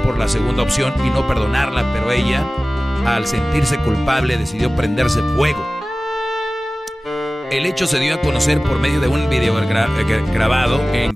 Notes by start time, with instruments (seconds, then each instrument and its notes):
Already playing: steel-string acoustic guitar G3 B3 D4 G4, tenor saxophone D4
0.14 fingered electric bass G1, tenor saxophone G3
0.35 steel-string acoustic guitar G3 B3 D4 G4
0.55 steel-string acoustic guitar G3 B3 D4 G4, tenor saxophone D4
0.95 fingered electric bass C2, steel-string acoustic guitar C3 G3 C4, tenor saxophone C4
0.99 steel-string acoustic guitar E4 G4
1.16 steel-string acoustic guitar C4 E4 G4
1.36 fingered electric bass C2, tenor saxophone G3
1.56 steel-string acoustic guitar C4 E4 G4
1.76 fingered electric bass C2, steel-string acoustic guitar G3 C4 E4
1.80 tenor saxophone D4, steel-string acoustic guitar G4
2.17 fingered electric bass C2, steel-string acoustic guitar C3 G3 C4 E4 G4
2.22 tenor saxophone C4
2.37 steel-string acoustic guitar C4 E4 G4
2.57 fingered electric bass C2
2.63 tenor saxophone G3
2.77 steel-string acoustic guitar C4 E4 G4
2.95 steel-string acoustic guitar G3 C4 E4 G4
3.02 tenor saxophone A#3
3.35 fingered electric bass D2, steel-string acoustic guitar D3 F3 A#3 D4 A#4
3.54 steel-string acoustic guitar A#3 D4 A#4
3.79 fingered electric bass D2
3.95 steel-string acoustic guitar A#3 D4 A#4
4.18 fingered electric bass D2, steel-string acoustic guitar F3 A#3 D4 A#4
4.59 fingered electric bass D2, steel-string acoustic guitar D3 F3 A#3 D4 A#4
4.78 steel-string acoustic guitar A#3 D4 A#4
5.00 fingered electric bass D2, tenor saxophone D5
5.18 steel-string acoustic guitar A#3 D4 A#4
5.38 steel-string acoustic guitar F3 A#3 D4 A#4, tenor saxophone C5
5.81 tenor saxophone A4
7.05 tenor saxophone D3
7.44 tenor saxophone C3
7.85 tenor saxophone F3
8.23 fingered electric bass D2, steel-string acoustic guitar D3 F3 C4 D4 A4
8.43 steel-string acoustic guitar C4 D4 A4
8.64 fingered electric bass D2, tenor saxophone G3
8.83 steel-string acoustic guitar C4 D4 A4
9.04 fingered electric bass D2, steel-string acoustic guitar F3 C4 D4 A4
9.08 tenor saxophone A3
9.43 fingered electric bass G2, steel-string acoustic guitar D3 F3 C4 D4 A4
9.64 steel-string acoustic guitar C4 D4 A4
9.84 fingered electric bass D2, tenor saxophone G3
10.05 steel-string acoustic guitar C4 D4 A4
10.25 fingered electric bass F1, steel-string acoustic guitar F3 C4 D4 A4, tenor saxophone F3
10.65 fingered electric bass G1, steel-string acoustic guitar G2 D3 F3 A#3 D4 G4, tenor saxophone D3
10.86 steel-string acoustic guitar F3 A#3 D4 G4
11.05 fingered electric bass G1, tenor saxophone E3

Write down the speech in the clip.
por la segunda opción y no perdonarla, pero ella al sentirse culpable, decidió prenderse fuego. El hecho se dio a conocer por medio de un video eh, grabado en